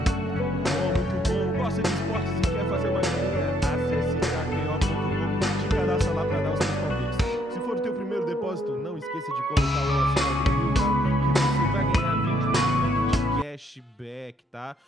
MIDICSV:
0, 0, Header, 1, 6, 480
1, 0, Start_track
1, 0, Tempo, 594059
1, 53, Time_signature, 4, 2, 24, 8
1, 10843, End_track
2, 0, Start_track
2, 0, Title_t, "Soft synth lead"
2, 0, Program_c, 0, 80
2, 78, Note_on_c, 0, 69, 81
2, 318, Note_on_c, 0, 71, 89
2, 330, Note_off_c, 0, 69, 0
2, 554, Note_on_c, 0, 73, 89
2, 566, Note_off_c, 0, 71, 0
2, 1032, Note_on_c, 0, 69, 79
2, 1045, Note_off_c, 0, 73, 0
2, 1742, Note_off_c, 0, 69, 0
2, 1991, Note_on_c, 0, 71, 88
2, 2230, Note_on_c, 0, 73, 91
2, 2242, Note_off_c, 0, 71, 0
2, 2468, Note_on_c, 0, 74, 95
2, 2480, Note_off_c, 0, 73, 0
2, 2715, Note_on_c, 0, 73, 87
2, 2727, Note_off_c, 0, 74, 0
2, 2952, Note_on_c, 0, 71, 86
2, 2964, Note_off_c, 0, 73, 0
2, 3662, Note_off_c, 0, 71, 0
2, 4621, Note_on_c, 0, 69, 78
2, 4840, Note_off_c, 0, 69, 0
2, 4857, Note_on_c, 0, 71, 84
2, 5103, Note_on_c, 0, 73, 92
2, 5115, Note_off_c, 0, 71, 0
2, 5341, Note_on_c, 0, 74, 102
2, 5353, Note_off_c, 0, 73, 0
2, 5697, Note_off_c, 0, 74, 0
2, 5829, Note_on_c, 0, 70, 91
2, 6074, Note_on_c, 0, 71, 92
2, 6087, Note_off_c, 0, 70, 0
2, 6552, Note_on_c, 0, 70, 78
2, 6564, Note_off_c, 0, 71, 0
2, 6794, Note_on_c, 0, 68, 69
2, 6806, Note_off_c, 0, 70, 0
2, 7263, Note_off_c, 0, 68, 0
2, 7288, Note_on_c, 0, 83, 80
2, 7521, Note_on_c, 0, 85, 83
2, 7534, Note_off_c, 0, 83, 0
2, 7761, Note_on_c, 0, 88, 98
2, 7773, Note_off_c, 0, 85, 0
2, 7987, Note_off_c, 0, 88, 0
2, 7994, Note_on_c, 0, 86, 83
2, 8249, Note_on_c, 0, 85, 84
2, 8261, Note_off_c, 0, 86, 0
2, 8719, Note_on_c, 0, 83, 86
2, 8731, Note_off_c, 0, 85, 0
2, 9186, Note_off_c, 0, 83, 0
2, 9197, Note_on_c, 0, 83, 92
2, 9677, Note_on_c, 0, 88, 98
2, 9690, Note_off_c, 0, 83, 0
2, 9905, Note_off_c, 0, 88, 0
2, 9913, Note_on_c, 0, 86, 91
2, 10147, Note_on_c, 0, 85, 91
2, 10159, Note_off_c, 0, 86, 0
2, 10628, Note_on_c, 0, 83, 91
2, 10640, Note_off_c, 0, 85, 0
2, 10843, Note_off_c, 0, 83, 0
2, 10843, End_track
3, 0, Start_track
3, 0, Title_t, "Clean electric guitar"
3, 0, Program_c, 1, 27
3, 0, Note_on_c, 1, 57, 48
3, 0, Note_on_c, 1, 61, 50
3, 52, Note_on_c, 1, 42, 70
3, 56, Note_on_c, 1, 66, 59
3, 287, Note_off_c, 1, 61, 0
3, 290, Note_on_c, 1, 61, 50
3, 529, Note_off_c, 1, 57, 0
3, 533, Note_on_c, 1, 57, 51
3, 759, Note_off_c, 1, 61, 0
3, 768, Note_on_c, 1, 61, 50
3, 1006, Note_off_c, 1, 57, 0
3, 1009, Note_on_c, 1, 57, 50
3, 1238, Note_off_c, 1, 61, 0
3, 1248, Note_on_c, 1, 61, 53
3, 1487, Note_off_c, 1, 57, 0
3, 1490, Note_on_c, 1, 57, 48
3, 1722, Note_off_c, 1, 66, 0
3, 1732, Note_on_c, 1, 66, 55
3, 1966, Note_on_c, 1, 52, 71
3, 1970, Note_off_c, 1, 66, 0
3, 1972, Note_off_c, 1, 42, 0
3, 1973, Note_on_c, 1, 69, 58
3, 2018, Note_off_c, 1, 61, 0
3, 2211, Note_on_c, 1, 62, 51
3, 2445, Note_off_c, 1, 57, 0
3, 2448, Note_on_c, 1, 59, 52
3, 2684, Note_off_c, 1, 62, 0
3, 2688, Note_on_c, 1, 62, 57
3, 2925, Note_off_c, 1, 59, 0
3, 2928, Note_on_c, 1, 59, 54
3, 3165, Note_off_c, 1, 62, 0
3, 3168, Note_on_c, 1, 62, 54
3, 3408, Note_off_c, 1, 59, 0
3, 3412, Note_on_c, 1, 59, 51
3, 3641, Note_off_c, 1, 69, 0
3, 3651, Note_on_c, 1, 69, 59
3, 3888, Note_off_c, 1, 52, 0
3, 3891, Note_off_c, 1, 69, 0
3, 3891, Note_on_c, 1, 55, 69
3, 3898, Note_on_c, 1, 66, 61
3, 4128, Note_off_c, 1, 62, 0
3, 4132, Note_on_c, 1, 62, 51
3, 4371, Note_off_c, 1, 59, 0
3, 4374, Note_on_c, 1, 59, 51
3, 4603, Note_off_c, 1, 62, 0
3, 4613, Note_on_c, 1, 62, 56
3, 4848, Note_off_c, 1, 59, 0
3, 4851, Note_on_c, 1, 59, 51
3, 5085, Note_off_c, 1, 62, 0
3, 5095, Note_on_c, 1, 62, 54
3, 5330, Note_off_c, 1, 59, 0
3, 5333, Note_on_c, 1, 59, 51
3, 5566, Note_off_c, 1, 66, 0
3, 5576, Note_on_c, 1, 66, 55
3, 5812, Note_off_c, 1, 55, 0
3, 5861, Note_off_c, 1, 62, 0
3, 5862, Note_off_c, 1, 66, 0
3, 6266, Note_off_c, 1, 59, 0
3, 7733, Note_on_c, 1, 49, 78
3, 7737, Note_on_c, 1, 68, 68
3, 7971, Note_on_c, 1, 61, 60
3, 8200, Note_off_c, 1, 68, 0
3, 8210, Note_on_c, 1, 68, 66
3, 8443, Note_off_c, 1, 61, 0
3, 8447, Note_on_c, 1, 61, 63
3, 8689, Note_on_c, 1, 59, 64
3, 8923, Note_off_c, 1, 61, 0
3, 8926, Note_on_c, 1, 61, 63
3, 9164, Note_off_c, 1, 59, 0
3, 9167, Note_on_c, 1, 59, 62
3, 9402, Note_off_c, 1, 61, 0
3, 9406, Note_on_c, 1, 61, 59
3, 9648, Note_on_c, 1, 57, 88
3, 9649, Note_off_c, 1, 68, 0
3, 9652, Note_on_c, 1, 71, 76
3, 9653, Note_off_c, 1, 49, 0
3, 9884, Note_off_c, 1, 61, 0
3, 9887, Note_on_c, 1, 64, 58
3, 10124, Note_off_c, 1, 71, 0
3, 10128, Note_on_c, 1, 71, 69
3, 10361, Note_off_c, 1, 64, 0
3, 10371, Note_on_c, 1, 64, 61
3, 10606, Note_off_c, 1, 59, 0
3, 10609, Note_on_c, 1, 61, 61
3, 10843, Note_off_c, 1, 57, 0
3, 10843, Note_off_c, 1, 61, 0
3, 10843, Note_off_c, 1, 64, 0
3, 10843, Note_off_c, 1, 71, 0
3, 10843, End_track
4, 0, Start_track
4, 0, Title_t, "Ambient pad"
4, 0, Program_c, 2, 92
4, 58, Note_on_c, 2, 54, 73
4, 59, Note_on_c, 2, 64, 66
4, 60, Note_on_c, 2, 69, 85
4, 1956, Note_off_c, 2, 54, 0
4, 1956, Note_off_c, 2, 64, 0
4, 1963, Note_on_c, 2, 52, 73
4, 1963, Note_on_c, 2, 59, 73
4, 1968, Note_on_c, 2, 62, 68
4, 3864, Note_off_c, 2, 69, 0
4, 3868, Note_off_c, 2, 52, 0
4, 3868, Note_off_c, 2, 59, 0
4, 3899, Note_on_c, 2, 55, 75
4, 3899, Note_on_c, 2, 66, 68
4, 3901, Note_on_c, 2, 71, 84
4, 5778, Note_off_c, 2, 62, 0
4, 5796, Note_off_c, 2, 55, 0
4, 5796, Note_off_c, 2, 66, 0
4, 5797, Note_off_c, 2, 71, 0
4, 7739, Note_on_c, 2, 64, 88
4, 7740, Note_on_c, 2, 56, 73
4, 7747, Note_on_c, 2, 49, 80
4, 7747, Note_on_c, 2, 59, 69
4, 9637, Note_off_c, 2, 56, 0
4, 9637, Note_off_c, 2, 64, 0
4, 9640, Note_off_c, 2, 59, 0
4, 9641, Note_off_c, 2, 49, 0
4, 9651, Note_on_c, 2, 59, 71
4, 9652, Note_on_c, 2, 61, 92
4, 9655, Note_on_c, 2, 57, 87
4, 10843, Note_off_c, 2, 57, 0
4, 10843, Note_off_c, 2, 59, 0
4, 10843, Note_off_c, 2, 61, 0
4, 10843, End_track
5, 0, Start_track
5, 0, Title_t, "Picked electric bass"
5, 0, Program_c, 3, 34
5, 49, Note_on_c, 3, 30, 81
5, 262, Note_off_c, 3, 30, 0
5, 289, Note_on_c, 3, 30, 82
5, 502, Note_off_c, 3, 30, 0
5, 532, Note_on_c, 3, 30, 80
5, 743, Note_off_c, 3, 30, 0
5, 770, Note_on_c, 3, 28, 75
5, 982, Note_off_c, 3, 28, 0
5, 1014, Note_on_c, 3, 30, 83
5, 1225, Note_off_c, 3, 30, 0
5, 1258, Note_on_c, 3, 30, 80
5, 1467, Note_off_c, 3, 30, 0
5, 1493, Note_on_c, 3, 30, 71
5, 1704, Note_off_c, 3, 30, 0
5, 1737, Note_on_c, 3, 30, 72
5, 1946, Note_off_c, 3, 30, 0
5, 1967, Note_on_c, 3, 28, 81
5, 2181, Note_off_c, 3, 28, 0
5, 2212, Note_on_c, 3, 28, 86
5, 2424, Note_off_c, 3, 28, 0
5, 2459, Note_on_c, 3, 28, 76
5, 2667, Note_off_c, 3, 28, 0
5, 2696, Note_on_c, 3, 30, 73
5, 2905, Note_off_c, 3, 30, 0
5, 2933, Note_on_c, 3, 28, 85
5, 3144, Note_off_c, 3, 28, 0
5, 3169, Note_on_c, 3, 28, 86
5, 3382, Note_off_c, 3, 28, 0
5, 3405, Note_on_c, 3, 28, 75
5, 3619, Note_off_c, 3, 28, 0
5, 3654, Note_on_c, 3, 30, 80
5, 3864, Note_off_c, 3, 30, 0
5, 3892, Note_on_c, 3, 31, 90
5, 4104, Note_off_c, 3, 31, 0
5, 4127, Note_on_c, 3, 31, 87
5, 4341, Note_off_c, 3, 31, 0
5, 4369, Note_on_c, 3, 31, 82
5, 4582, Note_off_c, 3, 31, 0
5, 4610, Note_on_c, 3, 30, 70
5, 4822, Note_off_c, 3, 30, 0
5, 4853, Note_on_c, 3, 31, 82
5, 5064, Note_off_c, 3, 31, 0
5, 5092, Note_on_c, 3, 31, 80
5, 5304, Note_off_c, 3, 31, 0
5, 5335, Note_on_c, 3, 31, 77
5, 5545, Note_off_c, 3, 31, 0
5, 5571, Note_on_c, 3, 35, 78
5, 5782, Note_off_c, 3, 35, 0
5, 7734, Note_on_c, 3, 37, 106
5, 7945, Note_off_c, 3, 37, 0
5, 7979, Note_on_c, 3, 37, 105
5, 8187, Note_off_c, 3, 37, 0
5, 8456, Note_on_c, 3, 35, 90
5, 8665, Note_off_c, 3, 35, 0
5, 8695, Note_on_c, 3, 37, 103
5, 8905, Note_off_c, 3, 37, 0
5, 8932, Note_on_c, 3, 37, 101
5, 9143, Note_off_c, 3, 37, 0
5, 9170, Note_on_c, 3, 37, 94
5, 9382, Note_off_c, 3, 37, 0
5, 9411, Note_on_c, 3, 32, 87
5, 9623, Note_off_c, 3, 32, 0
5, 9655, Note_on_c, 3, 33, 104
5, 9865, Note_off_c, 3, 33, 0
5, 9883, Note_on_c, 3, 33, 103
5, 10098, Note_off_c, 3, 33, 0
5, 10130, Note_on_c, 3, 33, 95
5, 10342, Note_off_c, 3, 33, 0
5, 10368, Note_on_c, 3, 32, 91
5, 10581, Note_off_c, 3, 32, 0
5, 10611, Note_on_c, 3, 33, 95
5, 10823, Note_off_c, 3, 33, 0
5, 10843, End_track
6, 0, Start_track
6, 0, Title_t, "Drums"
6, 50, Note_on_c, 9, 36, 96
6, 50, Note_on_c, 9, 42, 62
6, 131, Note_off_c, 9, 36, 0
6, 131, Note_off_c, 9, 42, 0
6, 527, Note_on_c, 9, 38, 85
6, 528, Note_on_c, 9, 42, 61
6, 607, Note_off_c, 9, 38, 0
6, 608, Note_off_c, 9, 42, 0
6, 771, Note_on_c, 9, 36, 74
6, 852, Note_off_c, 9, 36, 0
6, 1007, Note_on_c, 9, 42, 62
6, 1011, Note_on_c, 9, 36, 75
6, 1088, Note_off_c, 9, 42, 0
6, 1092, Note_off_c, 9, 36, 0
6, 1488, Note_on_c, 9, 38, 95
6, 1490, Note_on_c, 9, 42, 66
6, 1569, Note_off_c, 9, 38, 0
6, 1571, Note_off_c, 9, 42, 0
6, 1965, Note_on_c, 9, 42, 65
6, 1968, Note_on_c, 9, 36, 97
6, 2045, Note_off_c, 9, 42, 0
6, 2049, Note_off_c, 9, 36, 0
6, 2447, Note_on_c, 9, 38, 81
6, 2448, Note_on_c, 9, 42, 59
6, 2527, Note_off_c, 9, 38, 0
6, 2528, Note_off_c, 9, 42, 0
6, 2924, Note_on_c, 9, 42, 61
6, 2929, Note_on_c, 9, 36, 68
6, 3004, Note_off_c, 9, 42, 0
6, 3010, Note_off_c, 9, 36, 0
6, 3410, Note_on_c, 9, 38, 101
6, 3412, Note_on_c, 9, 42, 65
6, 3491, Note_off_c, 9, 38, 0
6, 3493, Note_off_c, 9, 42, 0
6, 3890, Note_on_c, 9, 36, 92
6, 3893, Note_on_c, 9, 42, 65
6, 3971, Note_off_c, 9, 36, 0
6, 3974, Note_off_c, 9, 42, 0
6, 4374, Note_on_c, 9, 38, 79
6, 4375, Note_on_c, 9, 42, 59
6, 4455, Note_off_c, 9, 38, 0
6, 4456, Note_off_c, 9, 42, 0
6, 4612, Note_on_c, 9, 36, 79
6, 4693, Note_off_c, 9, 36, 0
6, 4853, Note_on_c, 9, 36, 72
6, 4855, Note_on_c, 9, 42, 66
6, 4934, Note_off_c, 9, 36, 0
6, 4936, Note_off_c, 9, 42, 0
6, 5336, Note_on_c, 9, 38, 94
6, 5338, Note_on_c, 9, 42, 66
6, 5417, Note_off_c, 9, 38, 0
6, 5418, Note_off_c, 9, 42, 0
6, 5813, Note_on_c, 9, 36, 92
6, 5814, Note_on_c, 9, 49, 72
6, 5894, Note_off_c, 9, 36, 0
6, 5895, Note_off_c, 9, 49, 0
6, 7728, Note_on_c, 9, 49, 97
6, 7732, Note_on_c, 9, 36, 106
6, 7809, Note_off_c, 9, 49, 0
6, 7812, Note_off_c, 9, 36, 0
6, 8211, Note_on_c, 9, 38, 94
6, 8212, Note_on_c, 9, 42, 70
6, 8215, Note_on_c, 9, 54, 70
6, 8292, Note_off_c, 9, 38, 0
6, 8293, Note_off_c, 9, 42, 0
6, 8295, Note_off_c, 9, 54, 0
6, 8452, Note_on_c, 9, 36, 93
6, 8533, Note_off_c, 9, 36, 0
6, 8690, Note_on_c, 9, 42, 73
6, 8692, Note_on_c, 9, 36, 81
6, 8771, Note_off_c, 9, 42, 0
6, 8773, Note_off_c, 9, 36, 0
6, 9172, Note_on_c, 9, 54, 67
6, 9175, Note_on_c, 9, 38, 117
6, 9177, Note_on_c, 9, 42, 76
6, 9253, Note_off_c, 9, 54, 0
6, 9256, Note_off_c, 9, 38, 0
6, 9257, Note_off_c, 9, 42, 0
6, 9652, Note_on_c, 9, 36, 116
6, 9652, Note_on_c, 9, 42, 75
6, 9732, Note_off_c, 9, 36, 0
6, 9733, Note_off_c, 9, 42, 0
6, 10133, Note_on_c, 9, 38, 94
6, 10134, Note_on_c, 9, 42, 67
6, 10136, Note_on_c, 9, 54, 64
6, 10214, Note_off_c, 9, 38, 0
6, 10215, Note_off_c, 9, 42, 0
6, 10217, Note_off_c, 9, 54, 0
6, 10608, Note_on_c, 9, 42, 70
6, 10612, Note_on_c, 9, 36, 80
6, 10688, Note_off_c, 9, 42, 0
6, 10692, Note_off_c, 9, 36, 0
6, 10843, End_track
0, 0, End_of_file